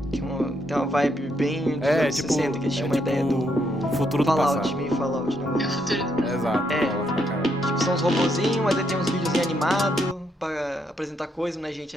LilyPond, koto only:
\new Staff \with { instrumentName = "Koto" } { \time 4/4 \key cis \minor \tempo 4 = 166 fis'8 cis'8 r4 cis'8 fis'4 cis'8 | r4 cis'8 fis'4 cis'8 r4 | cis'8 fis'4 cis'8 r8 e'8 cis''8 r8 | cis'8 fis'4 b4. cis'8 fis'8~ |
fis'8 b4. cis'8 fis'4 b8~ | b4 cis'8 fis'4 b4. | cis'8 fis'4 b4. cis'8 fis'8 | }